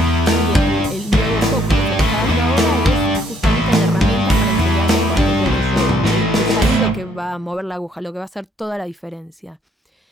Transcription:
0.00 0.51 E2 loud
0.00 0.54 E3 medium
0.00 0.54 B3 loud
0.00 0.54 E4 loud
0.26 snare loud
0.26 open hi-hat medium
0.55 0.82 G2 medium
0.55 0.83 G3 medium
0.55 0.83 D4 loud
0.55 0.84 G4 loud
0.55 kick loud
0.84 muted overdriven electric guitar stroke medium
0.84 muted picked electric bass stroke soft
0.84 open hi-hat medium
1.13 1.40 A1 medium
1.13 1.40 A2 medium
1.13 1.41 E3 medium
1.13 1.42 A3 medium
1.13 kick loud
1.41 1.69 A1 medium
1.41 1.65 A2 medium
1.41 1.65 E3 medium
1.41 snare loud
1.41 open hi-hat soft
1.70 1.97 G2 loud
1.70 1.98 G3 medium
1.70 1.99 D4 medium
1.70 1.99 G4 medium
1.70 kick loud
1.99 2.26 A1 loud
1.99 2.28 A2 medium
1.99 2.28 E3 medium
1.99 2.29 A3 loud
1.99 kick loud
1.99 open hi-hat medium
2.28 2.82 E2 loud
2.28 2.85 E3 loud
2.28 2.85 B3 loud
2.28 2.86 E4 medium
2.57 snare loud
2.57 open hi-hat medium
2.85 3.13 G2 medium
2.85 3.14 G3 medium
2.85 3.14 D4 loud
2.85 3.14 G4 loud
2.85 kick loud
3.15 muted overdriven electric guitar stroke medium
3.15 muted picked electric bass stroke soft
3.15 open hi-hat medium
3.44 3.71 A1 loud
3.44 3.71 A2 medium
3.44 3.72 E3 loud
3.44 3.72 A3 medium
3.44 kick loud
3.72 3.99 A1 medium
3.72 3.96 A2 medium
3.72 3.96 E3 medium
3.72 snare loud
3.72 open hi-hat soft
4.01 4.28 G2 medium
4.01 4.29 G3 medium
4.01 4.30 D4 medium
4.01 4.30 G4 medium
4.01 kick medium
4.29 4.57 A1 loud
4.29 4.58 A2 medium
4.29 4.57 E3 loud
4.29 4.59 A3 medium
4.29 kick loud
4.29 open hi-hat medium
4.58 5.13 E2 loud
4.58 5.16 E3 medium
4.58 5.16 B3 medium
4.58 5.16 E4 loud
4.88 snare loud
4.88 open hi-hat medium
5.16 5.44 G2 medium
5.16 5.45 G3 medium
5.16 5.47 D4 medium
5.16 5.46 G4 medium
5.16 kick loud
5.45 6.00 C2 medium
5.45 6.03 C3 loud
5.45 6.03 G3 medium
5.45 6.04 C4 loud
5.45 kick medium
5.76 snare medium
5.89 mid tom medium
6.03 6.58 A1 medium
6.03 6.60 A2 medium
6.03 6.60 E3 loud
6.03 6.61 A3 medium
6.03 snare medium
6.34 snare loud
6.49 snare medium
6.61 6.89 A1 medium
6.61 6.85 A2 medium
6.61 6.85 E3 medium
6.61 6.85 A3 medium
6.61 6.85 C4 loud
6.61 6.86 E4 medium
6.61 kick loud
6.61 crash medium

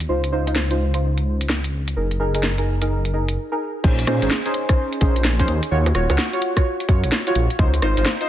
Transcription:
0.00 closed hi-hat medium
0.09 1.95 C#2 medium
0.09 0.20 D#4 medium
0.09 0.20 F4 medium
0.09 0.20 C5 medium
0.24 closed hi-hat medium
0.32 0.45 D#4 medium
0.32 0.45 F4 medium
0.32 0.45 C5 loud
0.47 0.59 D#4 medium
0.47 0.59 F4 medium
0.47 0.59 C5 medium
0.47 closed hi-hat medium
0.56 snare loud
0.71 0.91 D#4 medium
0.71 0.91 F4 medium
0.71 0.91 C5 medium
0.71 closed hi-hat soft
0.94 1.94 D#4 medium
0.94 1.94 F4 medium
0.94 1.94 C5 medium
0.94 closed hi-hat medium
1.18 closed hi-hat soft
1.41 closed hi-hat medium
1.50 snare loud
1.64 closed hi-hat medium
1.88 closed hi-hat medium
1.96 3.37 F#1 medium
1.96 2.08 D#4 medium
1.96 2.08 G#4 medium
1.96 2.08 A#4 medium
2.11 closed hi-hat medium
2.20 2.33 D#4 medium
2.20 2.33 G#4 medium
2.20 2.32 A#4 loud
2.35 2.46 D#4 medium
2.35 2.46 G#4 medium
2.35 2.46 A#4 medium
2.35 closed hi-hat medium
2.43 snare loud
2.58 2.78 D#4 medium
2.58 2.78 G#4 medium
2.58 2.78 A#4 medium
2.58 closed hi-hat soft
2.81 3.12 D#4 medium
2.81 3.12 G#4 medium
2.81 3.12 A#4 medium
2.81 closed hi-hat medium
3.05 closed hi-hat soft
3.13 3.48 D#4 medium
3.13 3.48 G#4 medium
3.13 3.48 A#4 medium
3.29 closed hi-hat medium
3.52 3.63 D#4 loud
3.52 3.63 G#4 medium
3.52 3.63 A#4 loud
3.84 4.05 A#1 loud
3.84 3.95 C#4 medium
3.84 3.95 D#4 medium
3.84 3.95 G#4 medium
3.84 3.95 C5 medium
3.84 kick loud
3.84 crash loud
3.99 closed hi-hat medium
4.07 4.20 A#2 medium
4.07 4.20 C#4 medium
4.07 4.20 D#4 medium
4.07 4.20 G#4 medium
4.07 4.20 C5 loud
4.07 cross-stick medium
4.07 closed hi-hat loud
4.22 4.29 G#1 loud
4.22 4.34 C#4 medium
4.22 4.34 D#4 medium
4.22 4.34 G#4 medium
4.22 4.34 C5 medium
4.22 closed hi-hat medium
4.31 snare loud
4.46 4.66 C#4 medium
4.46 4.66 D#4 medium
4.46 4.66 G#4 medium
4.46 4.66 C5 medium
4.46 closed hi-hat soft
4.54 closed hi-hat loud
4.69 4.99 C#4 medium
4.69 4.99 D#4 medium
4.69 4.99 G#4 medium
4.69 4.99 C5 medium
4.69 kick loud
4.69 cross-stick medium
4.69 closed hi-hat medium
4.93 closed hi-hat soft
5.01 5.46 A#1 medium
5.01 5.36 C#4 medium
5.01 5.36 D#4 medium
5.01 5.36 G#4 medium
5.01 5.36 C5 medium
5.01 kick loud
5.01 closed hi-hat loud
5.16 closed hi-hat medium
5.25 snare loud
5.39 5.47 C#4 loud
5.39 5.47 D#4 medium
5.39 5.47 G#4 medium
5.39 5.47 C5 loud
5.39 kick medium
5.39 closed hi-hat medium
5.48 5.60 D#2 loud
5.48 closed hi-hat medium
5.63 closed hi-hat medium
5.71 5.92 D#2 loud
5.71 5.82 F4 medium
5.71 5.82 F#4 medium
5.71 5.82 C#5 medium
5.86 closed hi-hat medium
5.86 high bongo medium
5.95 6.07 D#1 medium
5.95 6.08 F4 medium
5.95 6.08 F#4 medium
5.95 6.08 C#5 loud
5.95 cross-stick medium
5.95 closed hi-hat loud
6.10 6.17 C#2 loud
6.10 6.21 F4 medium
6.10 6.21 F#4 medium
6.10 6.21 C#5 medium
6.10 closed hi-hat medium
6.10 high bongo medium
6.18 snare loud
6.33 6.53 F4 medium
6.33 6.53 F#4 medium
6.33 6.53 C#5 medium
6.33 closed hi-hat soft
6.42 closed hi-hat loud
6.57 6.87 F4 medium
6.57 6.87 F#4 medium
6.57 6.87 C#5 medium
6.57 kick medium
6.57 cross-stick medium
6.57 closed hi-hat medium
6.80 closed hi-hat soft
6.88 7.05 F#2 loud
6.88 7.23 F4 medium
6.88 7.23 F#4 medium
6.88 7.23 C#5 medium
6.88 kick loud
6.88 closed hi-hat loud
7.03 7.11 A#1 loud
7.03 closed hi-hat medium
7.12 snare loud
7.27 7.38 F4 loud
7.27 7.38 F#4 medium
7.27 7.38 C#5 loud
7.27 closed hi-hat medium
7.35 7.48 A#1 medium
7.35 closed hi-hat loud
7.50 closed hi-hat medium
7.59 7.80 C#2 loud
7.59 7.70 D#4 medium
7.59 7.70 F4 medium
7.59 7.70 C5 medium
7.59 kick loud
7.74 closed hi-hat medium
7.82 7.95 G#1 medium
7.82 7.95 D#4 medium
7.82 7.95 F4 medium
7.82 7.95 C5 loud
7.82 cross-stick medium
7.82 closed hi-hat loud
7.97 8.04 G#1 loud
7.97 8.09 D#4 medium
7.97 8.09 F4 medium
7.97 8.09 C5 medium
7.97 closed hi-hat medium
8.06 snare loud
8.21 8.28 D#4 medium
8.21 8.28 F4 medium
8.21 8.28 C5 medium
8.21 closed hi-hat soft

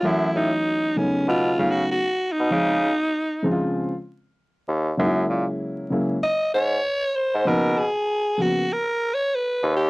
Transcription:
0.02 0.29 F#2 loud
0.02 0.91 E3 medium
0.02 0.91 F#3 medium
0.02 0.92 A3 medium
0.02 0.92 C#4 soft
0.02 0.12 E4 soft
0.06 0.39 E4 loud
0.11 0.95 F#4 medium
0.35 0.50 A2 medium
0.35 0.99 D#4 loud
0.96 1.56 C#3 medium
0.96 1.57 F#3 medium
0.96 1.57 A3 medium
0.96 1.58 B3 medium
0.96 1.28 C#4 medium
0.96 1.58 D#4 medium
1.28 1.53 B2 loud
1.28 1.73 F4 loud
1.58 1.96 C#3 medium
1.58 1.84 C#3 medium
1.58 1.97 F#3 medium
1.58 1.97 A3 medium
1.58 1.97 B3 medium
1.58 1.98 D#4 medium
1.71 1.90 F#4 medium
1.91 2.34 F#4 loud
2.32 3.86 D#4 loud
2.39 2.49 B2 medium
2.50 2.74 C#3 medium
2.50 2.92 C#3 loud
2.50 2.75 F3 medium
2.50 2.75 G#3 medium
2.50 2.75 C4 medium
2.50 2.75 D#4 medium
3.43 3.89 C#3 medium
3.43 3.89 F3 medium
3.43 3.90 G#3 medium
3.43 3.90 C4 medium
3.43 3.52 E4 medium
3.51 3.94 F4 loud
4.68 4.93 D#2 loud
4.97 5.24 F#2 loud
4.97 5.86 C#3 medium
4.97 5.86 F#3 medium
4.97 5.87 G#3 medium
4.97 5.87 A#3 medium
4.97 5.07 D#4 medium
5.06 5.90 E4 medium
5.29 5.45 A#2 medium
5.90 6.14 C#3 medium
5.90 6.15 F#3 medium
5.90 6.15 G#3 medium
5.90 6.15 A#3 medium
5.90 6.16 E4 medium
6.23 6.52 D#5 loud
6.54 6.79 G#2 medium
6.54 7.17 C#5 loud
7.16 7.49 C5 loud
7.34 7.44 G#2 loud
7.45 7.87 B2 loud
7.45 7.69 C#3 medium
7.45 7.69 F3 medium
7.45 7.70 A#3 medium
7.45 7.70 B3 medium
7.45 7.70 D#4 medium
7.45 7.80 A#4 loud
7.78 8.43 G#4 loud
8.37 8.62 C#3 medium
8.37 8.62 F3 medium
8.37 8.62 A#3 medium
8.37 8.63 B3 medium
8.37 8.63 F#4 medium
8.42 8.74 F#4 medium
8.73 9.16 A#4 medium
9.14 9.37 C#5 medium
9.35 9.75 B4 loud
9.63 9.89 D#2 loud
9.76 9.89 G4 loud

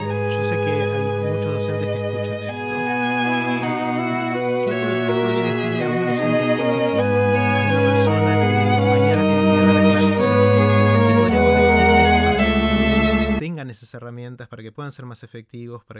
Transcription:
0.00 0.11 C#5 soft
0.00 0.11 A#5 medium
0.10 2.23 G#2 soft
0.10 2.23 G#4 soft
0.10 2.23 B4 soft
0.10 1.26 G#5 soft
1.27 2.50 D#5 soft
2.49 4.67 B2 soft
2.49 3.64 B3 soft
2.49 2.88 G#4 soft
2.49 3.64 G#5 medium
2.86 3.27 F#4 soft
3.25 3.64 E4 soft
3.62 3.99 D#4 soft
3.62 4.00 D#4 soft
3.62 4.70 F#5 soft
3.98 4.35 E4 soft
3.98 4.36 F#4 soft
4.34 5.80 F#4 soft
4.34 4.72 B4 medium
4.70 5.82 A#2 soft
4.70 5.10 C#5 soft
4.70 5.82 E5 medium
5.08 5.45 A#4 soft
5.44 5.83 G#4 soft
5.81 6.98 B2 medium
5.81 6.19 F#4 soft
5.81 7.01 D#5 medium
6.20 6.61 D#4 soft
6.20 6.60 G#4 soft
6.58 7.00 C#4 soft
6.58 6.99 A#4 medium
6.98 9.16 G#2 medium
6.98 7.35 B3 medium
6.98 7.36 B4 medium
6.98 8.08 G#5 medium
7.35 7.70 B3 medium
7.35 7.71 C#5 medium
7.70 8.08 C#4 medium
7.70 8.07 B4 medium
8.05 8.44 D#4 soft
8.05 8.43 A#4 medium
8.05 9.15 F#5 medium
8.41 8.80 B3 medium
8.41 8.78 G#4 medium
8.78 9.13 C#4 medium
8.78 9.14 B4 medium
9.13 10.23 G2 medium
9.13 10.18 D#4 medium
9.13 10.22 A#4 medium
9.13 10.19 D#5 medium
10.20 11.32 G#2 medium
10.20 10.56 B3 medium
10.20 10.58 B4 medium
10.20 11.29 C#5 medium
10.57 10.97 B3 medium
10.57 10.96 G#4 medium
10.94 11.34 A#3 medium
10.94 11.32 A#4 medium
11.30 12.37 E2 medium
11.30 12.41 G#3 medium
11.30 11.70 B4 medium
11.30 12.40 F#5 loud
11.68 12.07 A#4 medium
12.05 12.40 G#4 medium
12.39 13.40 C#2 medium
12.39 13.40 A3 medium
12.39 13.40 A4 medium
12.39 13.40 E5 medium

